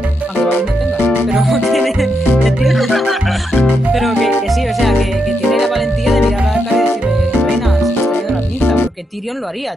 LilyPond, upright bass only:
\new Staff \with { instrumentName = "Upright bass" } { \clef bass \time 4/4 \key d \minor \tempo 4 = 189 d,8 r4. a,,8 f,8 d,4 | c,8 r4. g,8 e,8 c,4 | c,8 r4. g,8 e,8 c,4 | g,,8 r4. d,8 bes,,8 g,,4 |
g,,8 r4. d,8 bes,,8 g,,4 | d,8 r4. a,,8 f,8 d,4 | d,8 r4. a,,8 f,8 d,4 | }